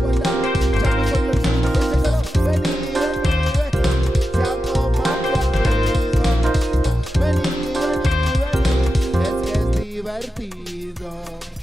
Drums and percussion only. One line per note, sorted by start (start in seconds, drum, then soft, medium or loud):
0.13 closed hi-hat soft
0.25 snare loud
0.25 closed hi-hat medium
0.25 tambourine medium
0.25 cowbell medium
0.44 closed hi-hat medium
0.55 kick loud
0.55 open hi-hat medium
0.55 tambourine medium
0.74 closed hi-hat medium
0.85 kick loud
0.85 closed hi-hat medium
0.85 tambourine medium
0.85 cowbell medium
1.03 closed hi-hat medium
1.15 kick loud
1.15 closed hi-hat medium
1.15 tambourine medium
1.33 kick loud
1.33 closed hi-hat medium
1.44 snare loud
1.44 closed hi-hat medium
1.44 tambourine loud
1.44 cowbell medium
1.63 closed hi-hat medium
1.75 kick loud
1.75 open hi-hat medium
1.75 tambourine medium
1.94 closed hi-hat medium
2.05 closed hi-hat medium
2.05 tambourine medium
2.05 cowbell medium
2.24 closed hi-hat medium
2.35 kick loud
2.35 closed hi-hat loud
2.53 closed hi-hat soft
2.65 snare loud
2.65 closed hi-hat medium
2.65 tambourine medium
2.65 cowbell medium
2.83 closed hi-hat medium
2.95 open hi-hat medium
2.95 tambourine medium
3.14 closed hi-hat soft
3.24 kick loud
3.24 closed hi-hat medium
3.24 tambourine medium
3.24 cowbell medium
3.43 closed hi-hat medium
3.54 kick loud
3.54 closed hi-hat medium
3.54 tambourine medium
3.73 kick medium
3.73 closed hi-hat medium
3.84 snare loud
3.84 closed hi-hat medium
3.84 tambourine medium
3.84 cowbell medium
4.03 closed hi-hat medium
4.15 kick loud
4.15 closed hi-hat medium
4.15 tambourine medium
4.34 closed hi-hat medium
4.45 closed hi-hat medium
4.45 tambourine medium
4.45 cowbell medium
4.64 closed hi-hat medium
4.75 kick loud
4.75 closed hi-hat medium
4.94 closed hi-hat soft
5.05 snare loud
5.05 closed hi-hat medium
5.05 tambourine loud
5.05 cowbell medium
5.24 closed hi-hat medium
5.35 kick loud
5.35 open hi-hat medium
5.35 tambourine medium
5.54 snare medium
5.54 closed hi-hat medium
5.65 kick loud
5.65 closed hi-hat medium
5.65 tambourine medium
5.65 cowbell medium
5.83 closed hi-hat medium
5.95 kick loud
5.95 closed hi-hat medium
5.95 tambourine medium
6.13 kick medium
6.13 closed hi-hat medium
6.24 snare loud
6.24 closed hi-hat medium
6.24 tambourine medium
6.24 cowbell medium
6.43 closed hi-hat medium
6.54 kick loud
6.54 open hi-hat medium
6.54 tambourine medium
6.73 closed hi-hat medium
6.84 closed hi-hat medium
6.84 tambourine medium
6.84 cowbell medium
7.03 closed hi-hat medium
7.14 kick loud
7.14 closed hi-hat medium
7.33 closed hi-hat medium
7.44 snare loud
7.44 closed hi-hat medium
7.44 tambourine medium
7.44 cowbell medium
7.63 closed hi-hat medium
7.75 open hi-hat medium
7.75 tambourine medium
7.93 closed hi-hat medium
8.04 kick loud
8.04 closed hi-hat medium
8.04 tambourine medium
8.04 cowbell medium
8.23 closed hi-hat medium
8.35 kick loud
8.35 closed hi-hat medium
8.35 tambourine medium
8.53 kick loud
8.53 closed hi-hat medium
8.65 snare loud
8.65 closed hi-hat medium
8.65 tambourine loud
8.65 cowbell medium
8.83 closed hi-hat medium
8.95 kick loud
8.95 open hi-hat medium
8.95 tambourine medium
9.14 closed hi-hat medium
9.25 closed hi-hat medium
9.25 tambourine medium
9.25 cowbell medium
9.43 closed hi-hat medium
9.54 kick loud
9.54 closed hi-hat medium
9.73 closed hi-hat medium